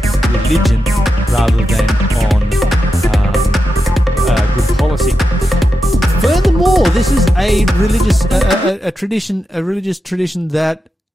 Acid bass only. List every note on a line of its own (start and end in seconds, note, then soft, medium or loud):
0.03 0.12 G#3 medium
0.24 0.30 G3 loud
0.34 0.40 G3 medium
0.45 0.48 G#3 medium
0.55 0.64 G3 medium
0.86 0.98 G#3 medium
0.96 1.06 G3 medium
1.07 1.16 F3 medium
1.17 1.23 G3 medium
1.38 1.41 G4 medium
1.48 1.54 A#3 medium
1.58 1.65 G3 medium
1.69 1.75 G3 medium
1.90 1.96 G#3 medium
2.00 2.06 G3 loud
2.10 2.14 G#3 medium
2.21 2.27 G3 medium
2.31 2.37 F3 medium
2.52 2.63 G4 medium
2.62 2.71 F3 medium
2.72 2.81 E3 medium
2.83 2.89 F3 medium
3.03 3.07 F4 medium
3.14 3.20 A3 medium
3.24 3.30 F3 medium
3.34 3.43 G4 medium
3.55 3.61 F3 loud
3.65 3.71 F3 medium
3.76 3.79 G4 medium
3.86 3.95 F3 medium
4.17 4.29 G4 medium
4.27 4.37 F3 medium
4.38 4.47 E3 medium
4.48 4.54 F3 medium
4.69 4.72 F4 medium
4.79 4.85 A3 medium
4.89 4.96 F3 medium
5.00 5.09 G4 medium
5.21 5.27 F3 loud
5.31 5.37 F3 medium
5.41 5.45 G4 medium
5.52 5.61 F3 medium
5.62 5.68 F3 medium
5.83 5.94 G4 medium
5.93 6.02 F3 medium
6.03 6.12 E3 medium
6.14 6.20 F3 medium
6.34 6.38 F4 medium
6.45 6.51 A3 medium
6.55 6.61 F3 medium
6.65 6.74 G4 medium
6.86 6.92 F3 loud
6.96 7.02 F3 medium
7.07 7.10 G4 medium
7.17 7.26 F3 medium
7.27 7.33 F3 medium
7.48 7.60 G4 medium
7.58 7.68 F3 medium
7.69 7.78 E3 medium
7.79 7.85 F3 medium
8.00 8.04 F4 medium
8.10 8.16 A3 medium
8.21 8.27 F3 medium
8.31 8.40 C4 loud
8.52 8.63 A3 medium
8.62 8.69 G4 medium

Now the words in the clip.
religion rather than on um, uh, good policy. Furthermore, this is a religious a, a, a tradition, a religious tradition that